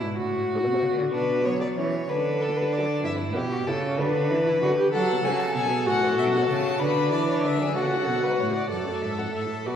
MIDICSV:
0, 0, Header, 1, 5, 480
1, 0, Start_track
1, 0, Key_signature, 2, "minor"
1, 0, Tempo, 632911
1, 862, Time_signature, 6, 3, 24, 8
1, 7394, End_track
2, 0, Start_track
2, 0, Title_t, "Violin"
2, 0, Program_c, 0, 40
2, 3742, Note_on_c, 0, 78, 94
2, 3978, Note_on_c, 0, 80, 90
2, 3989, Note_off_c, 0, 78, 0
2, 4095, Note_on_c, 0, 81, 88
2, 4107, Note_off_c, 0, 80, 0
2, 4209, Note_off_c, 0, 81, 0
2, 4213, Note_on_c, 0, 80, 90
2, 4446, Note_off_c, 0, 80, 0
2, 4454, Note_on_c, 0, 78, 91
2, 4685, Note_off_c, 0, 78, 0
2, 4694, Note_on_c, 0, 76, 88
2, 4740, Note_off_c, 0, 76, 0
2, 4805, Note_on_c, 0, 78, 84
2, 4916, Note_off_c, 0, 78, 0
2, 4921, Note_on_c, 0, 81, 89
2, 5159, Note_on_c, 0, 83, 90
2, 5170, Note_off_c, 0, 81, 0
2, 5389, Note_off_c, 0, 83, 0
2, 5394, Note_on_c, 0, 74, 83
2, 5634, Note_off_c, 0, 74, 0
2, 5639, Note_on_c, 0, 76, 84
2, 5873, Note_off_c, 0, 76, 0
2, 5878, Note_on_c, 0, 78, 85
2, 6589, Note_off_c, 0, 78, 0
2, 6600, Note_on_c, 0, 74, 63
2, 6844, Note_on_c, 0, 76, 66
2, 6855, Note_off_c, 0, 74, 0
2, 6967, Note_on_c, 0, 78, 59
2, 6978, Note_off_c, 0, 76, 0
2, 7083, Note_off_c, 0, 78, 0
2, 7088, Note_on_c, 0, 76, 59
2, 7330, Note_on_c, 0, 74, 63
2, 7341, Note_off_c, 0, 76, 0
2, 7394, Note_off_c, 0, 74, 0
2, 7394, End_track
3, 0, Start_track
3, 0, Title_t, "Violin"
3, 0, Program_c, 1, 40
3, 859, Note_on_c, 1, 71, 76
3, 1099, Note_on_c, 1, 73, 79
3, 1111, Note_off_c, 1, 71, 0
3, 1216, Note_off_c, 1, 73, 0
3, 1220, Note_on_c, 1, 74, 63
3, 1270, Note_off_c, 1, 74, 0
3, 1346, Note_on_c, 1, 73, 75
3, 1586, Note_on_c, 1, 71, 81
3, 1597, Note_off_c, 1, 73, 0
3, 1824, Note_on_c, 1, 69, 74
3, 1836, Note_off_c, 1, 71, 0
3, 1946, Note_on_c, 1, 71, 76
3, 1957, Note_off_c, 1, 69, 0
3, 2071, Note_on_c, 1, 74, 78
3, 2082, Note_off_c, 1, 71, 0
3, 2304, Note_off_c, 1, 74, 0
3, 2308, Note_on_c, 1, 76, 82
3, 2369, Note_off_c, 1, 76, 0
3, 2541, Note_on_c, 1, 67, 85
3, 2783, Note_on_c, 1, 69, 81
3, 2794, Note_off_c, 1, 67, 0
3, 3021, Note_off_c, 1, 69, 0
3, 3026, Note_on_c, 1, 71, 88
3, 3728, Note_off_c, 1, 71, 0
3, 3739, Note_on_c, 1, 69, 77
3, 3972, Note_off_c, 1, 69, 0
3, 3983, Note_on_c, 1, 66, 77
3, 4212, Note_off_c, 1, 66, 0
3, 4218, Note_on_c, 1, 68, 76
3, 4455, Note_on_c, 1, 69, 78
3, 4467, Note_off_c, 1, 68, 0
3, 5157, Note_off_c, 1, 69, 0
3, 5162, Note_on_c, 1, 71, 78
3, 5515, Note_off_c, 1, 71, 0
3, 5524, Note_on_c, 1, 73, 63
3, 5644, Note_on_c, 1, 71, 68
3, 5656, Note_off_c, 1, 73, 0
3, 5758, Note_off_c, 1, 71, 0
3, 5763, Note_on_c, 1, 68, 64
3, 5881, Note_on_c, 1, 69, 65
3, 5893, Note_off_c, 1, 68, 0
3, 6244, Note_on_c, 1, 71, 61
3, 6255, Note_off_c, 1, 69, 0
3, 6365, Note_off_c, 1, 71, 0
3, 6369, Note_on_c, 1, 73, 59
3, 6416, Note_off_c, 1, 73, 0
3, 6486, Note_on_c, 1, 74, 61
3, 6598, Note_off_c, 1, 74, 0
3, 6602, Note_on_c, 1, 69, 63
3, 7302, Note_off_c, 1, 69, 0
3, 7332, Note_on_c, 1, 71, 59
3, 7394, Note_off_c, 1, 71, 0
3, 7394, End_track
4, 0, Start_track
4, 0, Title_t, "Viola"
4, 0, Program_c, 2, 41
4, 0, Note_on_c, 2, 64, 73
4, 129, Note_off_c, 2, 64, 0
4, 134, Note_on_c, 2, 66, 89
4, 845, Note_off_c, 2, 66, 0
4, 861, Note_on_c, 2, 62, 63
4, 1107, Note_on_c, 2, 59, 58
4, 1118, Note_off_c, 2, 62, 0
4, 1340, Note_off_c, 2, 59, 0
4, 1344, Note_on_c, 2, 61, 57
4, 1405, Note_off_c, 2, 61, 0
4, 1587, Note_on_c, 2, 62, 70
4, 2306, Note_on_c, 2, 64, 72
4, 2318, Note_off_c, 2, 62, 0
4, 2659, Note_off_c, 2, 64, 0
4, 2664, Note_on_c, 2, 66, 71
4, 2712, Note_off_c, 2, 66, 0
4, 2789, Note_on_c, 2, 64, 59
4, 2836, Note_off_c, 2, 64, 0
4, 2909, Note_on_c, 2, 61, 64
4, 3031, Note_on_c, 2, 62, 77
4, 3042, Note_off_c, 2, 61, 0
4, 3389, Note_on_c, 2, 64, 70
4, 3400, Note_off_c, 2, 62, 0
4, 3501, Note_off_c, 2, 64, 0
4, 3506, Note_on_c, 2, 66, 73
4, 3621, Note_off_c, 2, 66, 0
4, 3626, Note_on_c, 2, 67, 71
4, 3734, Note_off_c, 2, 67, 0
4, 3738, Note_on_c, 2, 69, 87
4, 4450, Note_on_c, 2, 66, 83
4, 4462, Note_off_c, 2, 69, 0
4, 5155, Note_off_c, 2, 66, 0
4, 5160, Note_on_c, 2, 62, 86
4, 5869, Note_off_c, 2, 62, 0
4, 5883, Note_on_c, 2, 66, 75
4, 6592, Note_off_c, 2, 66, 0
4, 6608, Note_on_c, 2, 69, 64
4, 7334, Note_on_c, 2, 66, 62
4, 7345, Note_off_c, 2, 69, 0
4, 7394, Note_off_c, 2, 66, 0
4, 7394, End_track
5, 0, Start_track
5, 0, Title_t, "Cello"
5, 0, Program_c, 3, 42
5, 16, Note_on_c, 3, 44, 59
5, 132, Note_on_c, 3, 45, 66
5, 143, Note_off_c, 3, 44, 0
5, 491, Note_off_c, 3, 45, 0
5, 495, Note_on_c, 3, 47, 61
5, 544, Note_off_c, 3, 47, 0
5, 622, Note_on_c, 3, 49, 63
5, 670, Note_off_c, 3, 49, 0
5, 738, Note_on_c, 3, 50, 59
5, 856, Note_off_c, 3, 50, 0
5, 861, Note_on_c, 3, 47, 59
5, 1104, Note_on_c, 3, 54, 64
5, 1115, Note_off_c, 3, 47, 0
5, 1342, Note_off_c, 3, 54, 0
5, 1346, Note_on_c, 3, 52, 60
5, 1583, Note_off_c, 3, 52, 0
5, 1588, Note_on_c, 3, 50, 61
5, 2305, Note_on_c, 3, 43, 65
5, 2316, Note_off_c, 3, 50, 0
5, 2542, Note_on_c, 3, 47, 67
5, 2553, Note_off_c, 3, 43, 0
5, 2780, Note_off_c, 3, 47, 0
5, 2784, Note_on_c, 3, 49, 69
5, 3024, Note_on_c, 3, 50, 69
5, 3035, Note_off_c, 3, 49, 0
5, 3264, Note_on_c, 3, 52, 74
5, 3275, Note_off_c, 3, 50, 0
5, 3500, Note_off_c, 3, 52, 0
5, 3504, Note_on_c, 3, 50, 72
5, 3565, Note_off_c, 3, 50, 0
5, 3739, Note_on_c, 3, 54, 75
5, 3972, Note_off_c, 3, 54, 0
5, 3976, Note_on_c, 3, 49, 73
5, 4209, Note_on_c, 3, 47, 69
5, 4221, Note_off_c, 3, 49, 0
5, 4446, Note_on_c, 3, 45, 70
5, 4457, Note_off_c, 3, 47, 0
5, 4683, Note_on_c, 3, 47, 76
5, 4694, Note_off_c, 3, 45, 0
5, 4917, Note_off_c, 3, 47, 0
5, 4922, Note_on_c, 3, 49, 74
5, 5162, Note_on_c, 3, 50, 73
5, 5173, Note_off_c, 3, 49, 0
5, 5399, Note_on_c, 3, 52, 76
5, 5410, Note_off_c, 3, 50, 0
5, 5641, Note_on_c, 3, 50, 66
5, 5652, Note_off_c, 3, 52, 0
5, 5881, Note_on_c, 3, 49, 65
5, 5892, Note_off_c, 3, 50, 0
5, 6120, Note_off_c, 3, 49, 0
5, 6125, Note_on_c, 3, 47, 65
5, 6185, Note_off_c, 3, 47, 0
5, 6364, Note_on_c, 3, 45, 65
5, 6600, Note_off_c, 3, 45, 0
5, 6604, Note_on_c, 3, 42, 57
5, 6846, Note_on_c, 3, 44, 54
5, 6858, Note_off_c, 3, 42, 0
5, 7084, Note_off_c, 3, 44, 0
5, 7089, Note_on_c, 3, 45, 49
5, 7330, Note_on_c, 3, 47, 52
5, 7342, Note_off_c, 3, 45, 0
5, 7394, Note_off_c, 3, 47, 0
5, 7394, End_track
0, 0, End_of_file